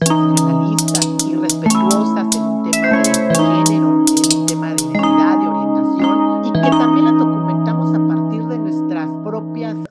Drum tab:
HH |x--------x-----------x--x-x-x----x--------x-----|x-----x-----------x-----------x--------x--x-----|x--------x-----------x--x-x-x----x--------x-----|------------------------------------------------|

HH |------------------------------------------------|------------------------------------------------|